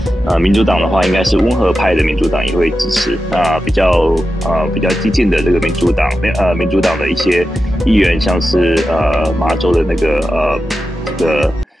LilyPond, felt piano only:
\new Staff \with { instrumentName = "Felt piano" } { \time 4/4 \key b \minor \tempo 4 = 124 b'4. cis''8 b'8 cis''4 b'8 | ais'4. b'2~ b'8 | ais'4. b'8 ais'8 g'8 r4 | b'4. cis''2~ cis''8 |
b'4. cis''8 b'8 cis''4 b'8 | ais'4. b'2~ b'8 | }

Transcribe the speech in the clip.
呃，民主党的话应该是温和派的民主党也会支持，那比较呃比较激进的这个民主党，呃，民主党的一些议员，像是呃，麻州的那个呃，这个